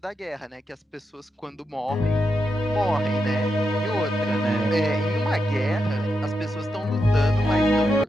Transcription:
0, 0, Header, 1, 7, 480
1, 0, Start_track
1, 0, Key_signature, 5, "minor"
1, 0, Tempo, 837989
1, 1139, Time_signature, 6, 3, 24, 8
1, 1620, Tempo, 815217
1, 3060, Tempo, 863309
1, 4596, End_track
2, 0, Start_track
2, 0, Title_t, "Violin section"
2, 0, Program_c, 0, 48
2, 1140, Note_on_c, 0, 75, 39
2, 3889, Note_off_c, 0, 75, 0
2, 4026, Note_on_c, 0, 80, 38
2, 4250, Note_off_c, 0, 80, 0
2, 4268, Note_on_c, 0, 75, 37
2, 4504, Note_on_c, 0, 80, 34
2, 4505, Note_off_c, 0, 75, 0
2, 4596, Note_off_c, 0, 80, 0
2, 4596, End_track
3, 0, Start_track
3, 0, Title_t, "Violin section"
3, 0, Program_c, 1, 48
3, 1145, Note_on_c, 1, 71, 36
3, 3892, Note_off_c, 1, 71, 0
3, 4031, Note_on_c, 1, 68, 36
3, 4033, Note_on_c, 1, 75, 39
3, 4252, Note_off_c, 1, 68, 0
3, 4253, Note_off_c, 1, 75, 0
3, 4267, Note_on_c, 1, 71, 33
3, 4268, Note_on_c, 1, 80, 34
3, 4504, Note_off_c, 1, 71, 0
3, 4505, Note_off_c, 1, 80, 0
3, 4507, Note_on_c, 1, 68, 36
3, 4508, Note_on_c, 1, 75, 34
3, 4596, Note_off_c, 1, 68, 0
3, 4596, Note_off_c, 1, 75, 0
3, 4596, End_track
4, 0, Start_track
4, 0, Title_t, "Viola section"
4, 0, Program_c, 2, 48
4, 1139, Note_on_c, 2, 63, 38
4, 3889, Note_off_c, 2, 63, 0
4, 4266, Note_on_c, 2, 63, 53
4, 4487, Note_off_c, 2, 63, 0
4, 4505, Note_on_c, 2, 61, 50
4, 4596, Note_off_c, 2, 61, 0
4, 4596, End_track
5, 0, Start_track
5, 0, Title_t, "Harp"
5, 0, Program_c, 3, 46
5, 1077, Note_on_c, 3, 44, 31
5, 1087, Note_on_c, 3, 59, 25
5, 1097, Note_on_c, 3, 68, 27
5, 1112, Note_on_c, 3, 75, 26
5, 3342, Note_off_c, 3, 44, 0
5, 3352, Note_off_c, 3, 59, 0
5, 3361, Note_off_c, 3, 68, 0
5, 3376, Note_off_c, 3, 75, 0
5, 3924, Note_on_c, 3, 44, 36
5, 3948, Note_on_c, 3, 59, 30
5, 3974, Note_on_c, 3, 63, 31
5, 3998, Note_on_c, 3, 75, 31
5, 4596, Note_off_c, 3, 44, 0
5, 4596, Note_off_c, 3, 59, 0
5, 4596, Note_off_c, 3, 63, 0
5, 4596, Note_off_c, 3, 75, 0
5, 4596, End_track
6, 0, Start_track
6, 0, Title_t, "Cello section"
6, 0, Program_c, 4, 48
6, 1137, Note_on_c, 4, 44, 38
6, 3888, Note_off_c, 4, 44, 0
6, 4025, Note_on_c, 4, 44, 45
6, 4596, Note_off_c, 4, 44, 0
6, 4596, End_track
7, 0, Start_track
7, 0, Title_t, "Double bass section"
7, 0, Program_c, 5, 48
7, 1140, Note_on_c, 5, 32, 39
7, 1599, Note_off_c, 5, 32, 0
7, 4030, Note_on_c, 5, 32, 48
7, 4483, Note_off_c, 5, 32, 0
7, 4596, End_track
0, 0, End_of_file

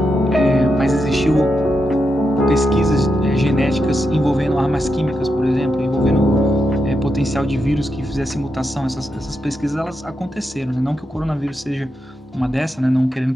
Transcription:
0, 0, Header, 1, 2, 480
1, 0, Start_track
1, 0, Key_signature, 4, "minor"
1, 0, Tempo, 1023891
1, 1136, Time_signature, 3, 2, 24, 8
1, 1137, Tempo, 1092896
1, 1617, Tempo, 1310044
1, 2097, Tempo, 1562500
1, 2577, Tempo, 1435407
1, 3537, Tempo, 1459854
1, 4850, End_track
2, 0, Start_track
2, 0, Title_t, "Grand piano"
2, 0, Program_c, 0, 0
2, 0, Control_c, 0, 64, 127
2, 0, Note_on_c, 0, 37, 56
2, 0, Note_on_c, 0, 49, 38
2, 0, Note_on_c, 0, 54, 37
2, 0, Note_on_c, 0, 78, 85
2, 64, Note_on_c, 0, 57, 41
2, 128, Note_off_c, 0, 54, 0
2, 162, Note_on_c, 0, 75, 68
2, 167, Note_off_c, 0, 78, 0
2, 175, Note_on_c, 0, 61, 41
2, 248, Note_off_c, 0, 57, 0
2, 300, Note_on_c, 0, 66, 43
2, 363, Note_off_c, 0, 61, 0
2, 413, Note_on_c, 0, 69, 38
2, 485, Note_off_c, 0, 66, 0
2, 529, Note_on_c, 0, 66, 40
2, 603, Note_off_c, 0, 69, 0
2, 634, Note_on_c, 0, 73, 50
2, 643, Note_off_c, 0, 75, 0
2, 653, Note_on_c, 0, 69, 37
2, 722, Note_off_c, 0, 66, 0
2, 772, Note_on_c, 0, 66, 43
2, 846, Note_off_c, 0, 69, 0
2, 894, Note_on_c, 0, 61, 41
2, 967, Note_off_c, 0, 66, 0
2, 1020, Note_on_c, 0, 57, 39
2, 1088, Note_off_c, 0, 61, 0
2, 1107, Note_off_c, 0, 37, 0
2, 1114, Note_on_c, 0, 37, 50
2, 1125, Note_on_c, 0, 68, 67
2, 1128, Note_off_c, 0, 73, 0
2, 1139, Note_off_c, 0, 57, 0
2, 1145, Control_c, 0, 64, 0
2, 1149, Note_off_c, 0, 49, 0
2, 1248, Control_c, 0, 64, 127
2, 1257, Note_on_c, 0, 44, 37
2, 1373, Note_on_c, 0, 54, 34
2, 1443, Note_off_c, 0, 44, 0
2, 1489, Note_on_c, 0, 56, 41
2, 1567, Note_off_c, 0, 54, 0
2, 1619, Note_on_c, 0, 60, 41
2, 1682, Note_off_c, 0, 56, 0
2, 1727, Note_on_c, 0, 66, 47
2, 1798, Note_off_c, 0, 60, 0
2, 1839, Note_off_c, 0, 68, 0
2, 1845, Note_on_c, 0, 60, 41
2, 1916, Note_off_c, 0, 66, 0
2, 1970, Note_on_c, 0, 66, 39
2, 2044, Note_off_c, 0, 60, 0
2, 2103, Note_on_c, 0, 60, 38
2, 2167, Note_off_c, 0, 66, 0
2, 2216, Note_on_c, 0, 66, 38
2, 2290, Note_off_c, 0, 60, 0
2, 2336, Note_on_c, 0, 60, 35
2, 2415, Note_off_c, 0, 66, 0
2, 2442, Note_off_c, 0, 37, 0
2, 2447, Note_on_c, 0, 37, 42
2, 2461, Note_on_c, 0, 56, 30
2, 2469, Note_on_c, 0, 44, 33
2, 2492, Note_on_c, 0, 52, 32
2, 2507, Note_off_c, 0, 56, 0
2, 2512, Note_on_c, 0, 56, 32
2, 2530, Note_off_c, 0, 60, 0
2, 2532, Note_on_c, 0, 61, 33
2, 2554, Note_on_c, 0, 64, 34
2, 2566, Note_on_c, 0, 73, 37
2, 2585, Control_c, 0, 64, 0
2, 2670, Control_c, 0, 64, 127
2, 4022, Note_off_c, 0, 37, 0
2, 4046, Note_off_c, 0, 44, 0
2, 4070, Note_off_c, 0, 52, 0
2, 4092, Note_off_c, 0, 56, 0
2, 4113, Note_off_c, 0, 61, 0
2, 4137, Note_off_c, 0, 64, 0
2, 4150, Note_off_c, 0, 73, 0
2, 4751, Control_c, 0, 64, 0
2, 4850, End_track
0, 0, End_of_file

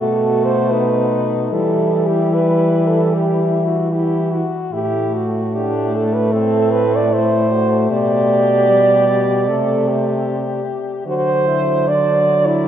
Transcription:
0, 0, Header, 1, 5, 480
1, 0, Start_track
1, 0, Tempo, 804290
1, 908, Time_signature, 4, 2, 24, 8
1, 3307, Tempo, 791557
1, 7634, End_track
2, 0, Start_track
2, 0, Title_t, "French horn"
2, 0, Program_c, 0, 60
2, 0, Note_on_c, 0, 69, 90
2, 263, Note_on_c, 0, 72, 95
2, 272, Note_off_c, 0, 69, 0
2, 423, Note_on_c, 0, 71, 95
2, 432, Note_off_c, 0, 72, 0
2, 803, Note_off_c, 0, 71, 0
2, 904, Note_on_c, 0, 69, 94
2, 1233, Note_on_c, 0, 67, 90
2, 1242, Note_off_c, 0, 69, 0
2, 1397, Note_on_c, 0, 71, 104
2, 1406, Note_off_c, 0, 67, 0
2, 1717, Note_on_c, 0, 69, 89
2, 1726, Note_off_c, 0, 71, 0
2, 1874, Note_on_c, 0, 67, 93
2, 1883, Note_off_c, 0, 69, 0
2, 2181, Note_on_c, 0, 66, 85
2, 2190, Note_off_c, 0, 67, 0
2, 2341, Note_on_c, 0, 64, 93
2, 2350, Note_off_c, 0, 66, 0
2, 2658, Note_off_c, 0, 64, 0
2, 2824, Note_on_c, 0, 67, 95
2, 3070, Note_on_c, 0, 66, 86
2, 3079, Note_off_c, 0, 67, 0
2, 3315, Note_on_c, 0, 67, 94
2, 3324, Note_off_c, 0, 66, 0
2, 3556, Note_on_c, 0, 69, 85
2, 3565, Note_off_c, 0, 67, 0
2, 3676, Note_on_c, 0, 71, 89
2, 3685, Note_off_c, 0, 69, 0
2, 3782, Note_on_c, 0, 69, 93
2, 3791, Note_off_c, 0, 71, 0
2, 4022, Note_on_c, 0, 71, 95
2, 4031, Note_off_c, 0, 69, 0
2, 4164, Note_on_c, 0, 74, 94
2, 4173, Note_off_c, 0, 71, 0
2, 4276, Note_on_c, 0, 72, 106
2, 4285, Note_off_c, 0, 74, 0
2, 4744, Note_off_c, 0, 72, 0
2, 4748, Note_on_c, 0, 74, 104
2, 6398, Note_off_c, 0, 74, 0
2, 6666, Note_on_c, 0, 72, 106
2, 7154, Note_on_c, 0, 74, 107
2, 7164, Note_off_c, 0, 72, 0
2, 7508, Note_on_c, 0, 64, 112
2, 7517, Note_off_c, 0, 74, 0
2, 7634, Note_off_c, 0, 64, 0
2, 7634, End_track
3, 0, Start_track
3, 0, Title_t, "French horn"
3, 0, Program_c, 1, 60
3, 0, Note_on_c, 1, 66, 87
3, 430, Note_on_c, 1, 63, 83
3, 439, Note_off_c, 1, 66, 0
3, 912, Note_on_c, 1, 64, 86
3, 921, Note_off_c, 1, 63, 0
3, 2334, Note_off_c, 1, 64, 0
3, 2338, Note_on_c, 1, 67, 75
3, 2577, Note_on_c, 1, 66, 75
3, 2586, Note_off_c, 1, 67, 0
3, 2823, Note_on_c, 1, 64, 78
3, 2832, Note_off_c, 1, 66, 0
3, 3143, Note_off_c, 1, 64, 0
3, 3305, Note_on_c, 1, 62, 80
3, 3759, Note_off_c, 1, 62, 0
3, 3781, Note_on_c, 1, 60, 77
3, 4262, Note_on_c, 1, 64, 74
3, 4271, Note_off_c, 1, 60, 0
3, 4495, Note_off_c, 1, 64, 0
3, 4499, Note_on_c, 1, 66, 76
3, 4733, Note_on_c, 1, 67, 97
3, 4742, Note_off_c, 1, 66, 0
3, 5697, Note_on_c, 1, 69, 84
3, 5706, Note_off_c, 1, 67, 0
3, 5937, Note_on_c, 1, 67, 78
3, 5946, Note_off_c, 1, 69, 0
3, 6651, Note_off_c, 1, 67, 0
3, 6655, Note_on_c, 1, 66, 83
3, 6904, Note_on_c, 1, 64, 74
3, 6913, Note_off_c, 1, 66, 0
3, 7151, Note_on_c, 1, 62, 81
3, 7160, Note_off_c, 1, 64, 0
3, 7465, Note_off_c, 1, 62, 0
3, 7634, End_track
4, 0, Start_track
4, 0, Title_t, "French horn"
4, 0, Program_c, 2, 60
4, 0, Note_on_c, 2, 57, 78
4, 909, Note_on_c, 2, 55, 75
4, 918, Note_off_c, 2, 57, 0
4, 2661, Note_off_c, 2, 55, 0
4, 2821, Note_on_c, 2, 57, 74
4, 5220, Note_on_c, 2, 55, 70
4, 5229, Note_off_c, 2, 57, 0
4, 5698, Note_on_c, 2, 57, 68
4, 5707, Note_off_c, 2, 55, 0
4, 6497, Note_off_c, 2, 57, 0
4, 6659, Note_on_c, 2, 54, 78
4, 7634, Note_off_c, 2, 54, 0
4, 7634, End_track
5, 0, Start_track
5, 0, Title_t, "French horn"
5, 0, Program_c, 3, 60
5, 0, Note_on_c, 3, 47, 77
5, 887, Note_off_c, 3, 47, 0
5, 907, Note_on_c, 3, 52, 72
5, 2637, Note_off_c, 3, 52, 0
5, 2818, Note_on_c, 3, 45, 73
5, 4715, Note_off_c, 3, 45, 0
5, 4745, Note_on_c, 3, 47, 72
5, 5696, Note_on_c, 3, 48, 77
5, 5705, Note_off_c, 3, 47, 0
5, 6496, Note_off_c, 3, 48, 0
5, 6659, Note_on_c, 3, 50, 75
5, 7634, Note_off_c, 3, 50, 0
5, 7634, End_track
0, 0, End_of_file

